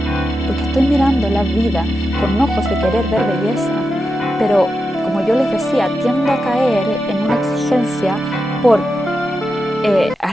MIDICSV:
0, 0, Header, 1, 5, 480
1, 0, Start_track
1, 0, Tempo, 688863
1, 2209, Time_signature, 12, 3, 24, 8
1, 7066, End_track
2, 0, Start_track
2, 0, Title_t, "Upright piano"
2, 0, Program_c, 0, 0
2, 0, Note_on_c, 0, 50, 55
2, 0, Note_on_c, 0, 66, 49
2, 0, Note_on_c, 0, 71, 50
2, 0, Note_on_c, 0, 72, 50
2, 0, Note_on_c, 0, 76, 59
2, 1730, Note_on_c, 0, 78, 53
2, 1840, Note_off_c, 0, 76, 0
2, 1841, Note_off_c, 0, 78, 0
2, 1850, Note_on_c, 0, 76, 52
2, 1959, Note_off_c, 0, 72, 0
2, 1961, Note_off_c, 0, 76, 0
2, 1970, Note_on_c, 0, 72, 57
2, 2177, Note_off_c, 0, 50, 0
2, 2179, Note_off_c, 0, 66, 0
2, 2182, Note_off_c, 0, 71, 0
2, 2192, Note_off_c, 0, 72, 0
2, 2205, Note_on_c, 0, 50, 59
2, 2212, Note_on_c, 0, 66, 53
2, 2212, Note_on_c, 0, 71, 50
2, 2216, Note_on_c, 0, 72, 54
2, 2221, Note_on_c, 0, 78, 58
2, 5058, Note_off_c, 0, 50, 0
2, 5061, Note_off_c, 0, 66, 0
2, 5061, Note_off_c, 0, 71, 0
2, 5063, Note_off_c, 0, 72, 0
2, 5066, Note_off_c, 0, 78, 0
2, 5076, Note_on_c, 0, 50, 54
2, 5080, Note_on_c, 0, 69, 50
2, 5084, Note_on_c, 0, 83, 49
2, 5086, Note_on_c, 0, 72, 49
2, 5094, Note_on_c, 0, 74, 63
2, 7066, Note_off_c, 0, 50, 0
2, 7066, Note_off_c, 0, 69, 0
2, 7066, Note_off_c, 0, 72, 0
2, 7066, Note_off_c, 0, 74, 0
2, 7066, Note_off_c, 0, 83, 0
2, 7066, End_track
3, 0, Start_track
3, 0, Title_t, "Tenor saxophone"
3, 0, Program_c, 1, 66
3, 2481, Note_on_c, 1, 64, 73
3, 2698, Note_off_c, 1, 64, 0
3, 2721, Note_on_c, 1, 66, 73
3, 3443, Note_on_c, 1, 64, 69
3, 3453, Note_off_c, 1, 66, 0
3, 3659, Note_off_c, 1, 64, 0
3, 3684, Note_on_c, 1, 64, 75
3, 3914, Note_on_c, 1, 62, 80
3, 3925, Note_off_c, 1, 64, 0
3, 4134, Note_off_c, 1, 62, 0
3, 4154, Note_on_c, 1, 62, 78
3, 5552, Note_off_c, 1, 62, 0
3, 6079, Note_on_c, 1, 62, 73
3, 6296, Note_off_c, 1, 62, 0
3, 6313, Note_on_c, 1, 65, 77
3, 6533, Note_off_c, 1, 65, 0
3, 6555, Note_on_c, 1, 69, 75
3, 7006, Note_off_c, 1, 69, 0
3, 7034, Note_on_c, 1, 72, 69
3, 7066, Note_off_c, 1, 72, 0
3, 7066, End_track
4, 0, Start_track
4, 0, Title_t, "Clean electric guitar"
4, 0, Program_c, 2, 27
4, 42, Note_on_c, 2, 71, 66
4, 46, Note_on_c, 2, 66, 56
4, 50, Note_on_c, 2, 60, 59
4, 53, Note_on_c, 2, 50, 54
4, 189, Note_off_c, 2, 71, 0
4, 191, Note_off_c, 2, 66, 0
4, 193, Note_off_c, 2, 60, 0
4, 194, Note_off_c, 2, 50, 0
4, 1483, Note_on_c, 2, 71, 68
4, 1494, Note_on_c, 2, 66, 66
4, 1495, Note_on_c, 2, 60, 61
4, 1497, Note_on_c, 2, 50, 60
4, 1630, Note_off_c, 2, 71, 0
4, 1635, Note_off_c, 2, 66, 0
4, 1636, Note_off_c, 2, 60, 0
4, 1637, Note_off_c, 2, 50, 0
4, 2926, Note_on_c, 2, 71, 61
4, 2934, Note_on_c, 2, 66, 51
4, 2935, Note_on_c, 2, 60, 54
4, 2941, Note_on_c, 2, 50, 48
4, 3071, Note_off_c, 2, 71, 0
4, 3075, Note_off_c, 2, 66, 0
4, 3076, Note_off_c, 2, 60, 0
4, 3079, Note_off_c, 2, 50, 0
4, 4359, Note_on_c, 2, 71, 59
4, 4368, Note_on_c, 2, 66, 56
4, 4373, Note_on_c, 2, 60, 54
4, 4377, Note_on_c, 2, 50, 49
4, 4507, Note_off_c, 2, 71, 0
4, 4512, Note_off_c, 2, 66, 0
4, 4515, Note_off_c, 2, 60, 0
4, 4516, Note_off_c, 2, 50, 0
4, 5798, Note_on_c, 2, 71, 67
4, 5806, Note_on_c, 2, 66, 59
4, 5810, Note_on_c, 2, 60, 54
4, 5813, Note_on_c, 2, 50, 49
4, 5946, Note_off_c, 2, 71, 0
4, 5950, Note_off_c, 2, 66, 0
4, 5952, Note_off_c, 2, 60, 0
4, 5953, Note_off_c, 2, 50, 0
4, 7066, End_track
5, 0, Start_track
5, 0, Title_t, "Tonewheel organ"
5, 0, Program_c, 3, 16
5, 0, Note_on_c, 3, 38, 54
5, 0, Note_on_c, 3, 54, 55
5, 0, Note_on_c, 3, 57, 55
5, 0, Note_on_c, 3, 60, 54
5, 0, Note_on_c, 3, 64, 57
5, 2185, Note_off_c, 3, 57, 0
5, 2185, Note_off_c, 3, 60, 0
5, 2185, Note_off_c, 3, 64, 0
5, 2186, Note_off_c, 3, 38, 0
5, 2187, Note_off_c, 3, 54, 0
5, 2206, Note_on_c, 3, 50, 58
5, 2206, Note_on_c, 3, 54, 56
5, 2206, Note_on_c, 3, 60, 61
5, 2206, Note_on_c, 3, 64, 57
5, 2208, Note_on_c, 3, 57, 59
5, 5058, Note_off_c, 3, 50, 0
5, 5058, Note_off_c, 3, 54, 0
5, 5058, Note_off_c, 3, 64, 0
5, 5059, Note_off_c, 3, 60, 0
5, 5060, Note_off_c, 3, 57, 0
5, 5091, Note_on_c, 3, 54, 60
5, 5091, Note_on_c, 3, 76, 57
5, 5094, Note_on_c, 3, 50, 58
5, 5094, Note_on_c, 3, 57, 53
5, 5095, Note_on_c, 3, 60, 57
5, 7066, Note_off_c, 3, 50, 0
5, 7066, Note_off_c, 3, 54, 0
5, 7066, Note_off_c, 3, 57, 0
5, 7066, Note_off_c, 3, 60, 0
5, 7066, Note_off_c, 3, 76, 0
5, 7066, End_track
0, 0, End_of_file